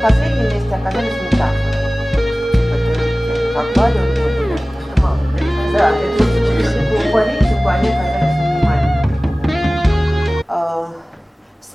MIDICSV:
0, 0, Header, 1, 5, 480
1, 0, Start_track
1, 0, Key_signature, -5, "minor"
1, 0, Tempo, 812458
1, 59, Time_signature, 12, 3, 24, 8
1, 6160, End_track
2, 0, Start_track
2, 0, Title_t, "Lead electric guitar"
2, 0, Program_c, 0, 29
2, 0, Note_on_c, 0, 73, 98
2, 296, Note_off_c, 0, 73, 0
2, 563, Note_on_c, 0, 73, 69
2, 784, Note_off_c, 0, 73, 0
2, 813, Note_on_c, 0, 73, 77
2, 1262, Note_off_c, 0, 73, 0
2, 1287, Note_on_c, 0, 70, 76
2, 1739, Note_off_c, 0, 70, 0
2, 1766, Note_on_c, 0, 70, 87
2, 2688, Note_off_c, 0, 70, 0
2, 3198, Note_on_c, 0, 65, 83
2, 3421, Note_off_c, 0, 65, 0
2, 3436, Note_on_c, 0, 68, 72
2, 3660, Note_off_c, 0, 68, 0
2, 3672, Note_on_c, 0, 70, 82
2, 3898, Note_off_c, 0, 70, 0
2, 3921, Note_on_c, 0, 73, 71
2, 4143, Note_off_c, 0, 73, 0
2, 4166, Note_on_c, 0, 75, 72
2, 4385, Note_off_c, 0, 75, 0
2, 4402, Note_on_c, 0, 77, 93
2, 5326, Note_off_c, 0, 77, 0
2, 5604, Note_on_c, 0, 65, 93
2, 5824, Note_off_c, 0, 65, 0
2, 5836, Note_on_c, 0, 68, 84
2, 6060, Note_off_c, 0, 68, 0
2, 6073, Note_on_c, 0, 70, 83
2, 6160, Note_off_c, 0, 70, 0
2, 6160, End_track
3, 0, Start_track
3, 0, Title_t, "Tonewheel organ"
3, 0, Program_c, 1, 16
3, 57, Note_on_c, 1, 58, 61
3, 58, Note_on_c, 1, 68, 61
3, 60, Note_on_c, 1, 61, 63
3, 2914, Note_off_c, 1, 58, 0
3, 2914, Note_off_c, 1, 68, 0
3, 2915, Note_off_c, 1, 61, 0
3, 2931, Note_on_c, 1, 61, 58
3, 2933, Note_on_c, 1, 62, 59
3, 2936, Note_on_c, 1, 69, 58
3, 3169, Note_off_c, 1, 61, 0
3, 3173, Note_on_c, 1, 68, 64
3, 3176, Note_off_c, 1, 62, 0
3, 3176, Note_on_c, 1, 61, 64
3, 3177, Note_off_c, 1, 69, 0
3, 3178, Note_on_c, 1, 58, 62
3, 5791, Note_off_c, 1, 68, 0
3, 5792, Note_off_c, 1, 61, 0
3, 5793, Note_off_c, 1, 58, 0
3, 5822, Note_on_c, 1, 61, 61
3, 5824, Note_on_c, 1, 65, 62
3, 5827, Note_on_c, 1, 66, 65
3, 6160, Note_off_c, 1, 61, 0
3, 6160, Note_off_c, 1, 65, 0
3, 6160, Note_off_c, 1, 66, 0
3, 6160, End_track
4, 0, Start_track
4, 0, Title_t, "Fingered electric bass"
4, 0, Program_c, 2, 33
4, 57, Note_on_c, 2, 34, 82
4, 757, Note_off_c, 2, 34, 0
4, 777, Note_on_c, 2, 32, 82
4, 1476, Note_off_c, 2, 32, 0
4, 1500, Note_on_c, 2, 34, 84
4, 2197, Note_off_c, 2, 34, 0
4, 2220, Note_on_c, 2, 36, 90
4, 2918, Note_off_c, 2, 36, 0
4, 2937, Note_on_c, 2, 37, 77
4, 3636, Note_off_c, 2, 37, 0
4, 3658, Note_on_c, 2, 34, 83
4, 4356, Note_off_c, 2, 34, 0
4, 4375, Note_on_c, 2, 36, 83
4, 5074, Note_off_c, 2, 36, 0
4, 5094, Note_on_c, 2, 37, 90
4, 5794, Note_off_c, 2, 37, 0
4, 5818, Note_on_c, 2, 39, 74
4, 6160, Note_off_c, 2, 39, 0
4, 6160, End_track
5, 0, Start_track
5, 0, Title_t, "Drums"
5, 54, Note_on_c, 9, 51, 75
5, 57, Note_on_c, 9, 36, 102
5, 113, Note_off_c, 9, 51, 0
5, 116, Note_off_c, 9, 36, 0
5, 296, Note_on_c, 9, 51, 53
5, 355, Note_off_c, 9, 51, 0
5, 537, Note_on_c, 9, 51, 58
5, 596, Note_off_c, 9, 51, 0
5, 777, Note_on_c, 9, 51, 71
5, 784, Note_on_c, 9, 38, 95
5, 836, Note_off_c, 9, 51, 0
5, 843, Note_off_c, 9, 38, 0
5, 1019, Note_on_c, 9, 51, 61
5, 1079, Note_off_c, 9, 51, 0
5, 1260, Note_on_c, 9, 36, 68
5, 1261, Note_on_c, 9, 51, 61
5, 1319, Note_off_c, 9, 36, 0
5, 1320, Note_off_c, 9, 51, 0
5, 1500, Note_on_c, 9, 36, 102
5, 1501, Note_on_c, 9, 51, 85
5, 1559, Note_off_c, 9, 36, 0
5, 1560, Note_off_c, 9, 51, 0
5, 1739, Note_on_c, 9, 51, 57
5, 1798, Note_off_c, 9, 51, 0
5, 1980, Note_on_c, 9, 51, 53
5, 2039, Note_off_c, 9, 51, 0
5, 2215, Note_on_c, 9, 51, 83
5, 2222, Note_on_c, 9, 38, 103
5, 2274, Note_off_c, 9, 51, 0
5, 2281, Note_off_c, 9, 38, 0
5, 2455, Note_on_c, 9, 51, 59
5, 2514, Note_off_c, 9, 51, 0
5, 2700, Note_on_c, 9, 51, 60
5, 2759, Note_off_c, 9, 51, 0
5, 2935, Note_on_c, 9, 51, 80
5, 2938, Note_on_c, 9, 36, 105
5, 2994, Note_off_c, 9, 51, 0
5, 2997, Note_off_c, 9, 36, 0
5, 3178, Note_on_c, 9, 51, 52
5, 3237, Note_off_c, 9, 51, 0
5, 3417, Note_on_c, 9, 51, 60
5, 3476, Note_off_c, 9, 51, 0
5, 3654, Note_on_c, 9, 51, 69
5, 3661, Note_on_c, 9, 38, 100
5, 3713, Note_off_c, 9, 51, 0
5, 3720, Note_off_c, 9, 38, 0
5, 3898, Note_on_c, 9, 51, 55
5, 3957, Note_off_c, 9, 51, 0
5, 4136, Note_on_c, 9, 51, 55
5, 4195, Note_off_c, 9, 51, 0
5, 4376, Note_on_c, 9, 36, 110
5, 4381, Note_on_c, 9, 38, 60
5, 4435, Note_off_c, 9, 36, 0
5, 4440, Note_off_c, 9, 38, 0
5, 4622, Note_on_c, 9, 38, 63
5, 4681, Note_off_c, 9, 38, 0
5, 4854, Note_on_c, 9, 48, 64
5, 4913, Note_off_c, 9, 48, 0
5, 5096, Note_on_c, 9, 47, 82
5, 5155, Note_off_c, 9, 47, 0
5, 5217, Note_on_c, 9, 45, 74
5, 5276, Note_off_c, 9, 45, 0
5, 5339, Note_on_c, 9, 45, 84
5, 5398, Note_off_c, 9, 45, 0
5, 5457, Note_on_c, 9, 43, 73
5, 5516, Note_off_c, 9, 43, 0
5, 5578, Note_on_c, 9, 43, 87
5, 5637, Note_off_c, 9, 43, 0
5, 5697, Note_on_c, 9, 43, 84
5, 5756, Note_off_c, 9, 43, 0
5, 5817, Note_on_c, 9, 36, 100
5, 5817, Note_on_c, 9, 51, 86
5, 5876, Note_off_c, 9, 36, 0
5, 5876, Note_off_c, 9, 51, 0
5, 6058, Note_on_c, 9, 51, 51
5, 6118, Note_off_c, 9, 51, 0
5, 6160, End_track
0, 0, End_of_file